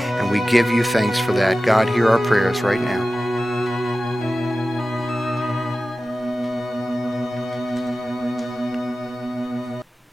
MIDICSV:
0, 0, Header, 1, 5, 480
1, 0, Start_track
1, 0, Key_signature, 5, "major"
1, 0, Tempo, 837989
1, 21, Time_signature, 3, 2, 24, 8
1, 981, Tempo, 923077
1, 1461, Tempo, 1013514
1, 1941, Tempo, 1125704
1, 2421, Tempo, 1273885
1, 4322, End_track
2, 0, Start_track
2, 0, Title_t, "Violin"
2, 0, Program_c, 0, 40
2, 11, Note_on_c, 0, 75, 42
2, 140, Note_on_c, 0, 78, 36
2, 149, Note_off_c, 0, 75, 0
2, 258, Note_on_c, 0, 83, 31
2, 266, Note_off_c, 0, 78, 0
2, 373, Note_on_c, 0, 87, 34
2, 381, Note_off_c, 0, 83, 0
2, 498, Note_on_c, 0, 83, 36
2, 506, Note_off_c, 0, 87, 0
2, 619, Note_on_c, 0, 78, 35
2, 627, Note_off_c, 0, 83, 0
2, 738, Note_on_c, 0, 75, 35
2, 747, Note_off_c, 0, 78, 0
2, 863, Note_on_c, 0, 78, 34
2, 872, Note_off_c, 0, 75, 0
2, 982, Note_on_c, 0, 83, 38
2, 989, Note_off_c, 0, 78, 0
2, 1103, Note_on_c, 0, 87, 33
2, 1110, Note_off_c, 0, 83, 0
2, 1216, Note_on_c, 0, 83, 33
2, 1224, Note_off_c, 0, 87, 0
2, 1335, Note_on_c, 0, 78, 30
2, 1343, Note_off_c, 0, 83, 0
2, 1453, Note_off_c, 0, 78, 0
2, 1456, Note_on_c, 0, 76, 35
2, 1578, Note_on_c, 0, 80, 29
2, 1586, Note_off_c, 0, 76, 0
2, 1693, Note_on_c, 0, 83, 29
2, 1700, Note_off_c, 0, 80, 0
2, 1812, Note_on_c, 0, 88, 30
2, 1819, Note_off_c, 0, 83, 0
2, 1944, Note_on_c, 0, 83, 31
2, 1951, Note_off_c, 0, 88, 0
2, 2063, Note_on_c, 0, 80, 31
2, 2070, Note_off_c, 0, 83, 0
2, 2180, Note_on_c, 0, 76, 28
2, 2187, Note_off_c, 0, 80, 0
2, 2303, Note_on_c, 0, 80, 26
2, 2309, Note_off_c, 0, 76, 0
2, 2425, Note_on_c, 0, 83, 28
2, 2431, Note_off_c, 0, 80, 0
2, 2537, Note_on_c, 0, 88, 25
2, 2542, Note_off_c, 0, 83, 0
2, 2661, Note_on_c, 0, 83, 24
2, 2667, Note_off_c, 0, 88, 0
2, 2781, Note_on_c, 0, 80, 23
2, 2787, Note_off_c, 0, 83, 0
2, 2901, Note_off_c, 0, 80, 0
2, 2902, Note_on_c, 0, 75, 30
2, 4322, Note_off_c, 0, 75, 0
2, 4322, End_track
3, 0, Start_track
3, 0, Title_t, "Violin"
3, 0, Program_c, 1, 40
3, 34, Note_on_c, 1, 78, 44
3, 1446, Note_off_c, 1, 78, 0
3, 1460, Note_on_c, 1, 80, 36
3, 2763, Note_off_c, 1, 80, 0
3, 2904, Note_on_c, 1, 78, 31
3, 4322, Note_off_c, 1, 78, 0
3, 4322, End_track
4, 0, Start_track
4, 0, Title_t, "Viola"
4, 0, Program_c, 2, 41
4, 29, Note_on_c, 2, 71, 65
4, 740, Note_on_c, 2, 66, 54
4, 748, Note_off_c, 2, 71, 0
4, 983, Note_on_c, 2, 68, 58
4, 991, Note_off_c, 2, 66, 0
4, 1462, Note_off_c, 2, 68, 0
4, 1466, Note_on_c, 2, 66, 50
4, 2165, Note_off_c, 2, 66, 0
4, 2185, Note_on_c, 2, 64, 40
4, 2422, Note_on_c, 2, 63, 41
4, 2428, Note_off_c, 2, 64, 0
4, 2895, Note_off_c, 2, 63, 0
4, 2898, Note_on_c, 2, 59, 32
4, 4322, Note_off_c, 2, 59, 0
4, 4322, End_track
5, 0, Start_track
5, 0, Title_t, "Cello"
5, 0, Program_c, 3, 42
5, 25, Note_on_c, 3, 47, 43
5, 2764, Note_off_c, 3, 47, 0
5, 2901, Note_on_c, 3, 47, 30
5, 4322, Note_off_c, 3, 47, 0
5, 4322, End_track
0, 0, End_of_file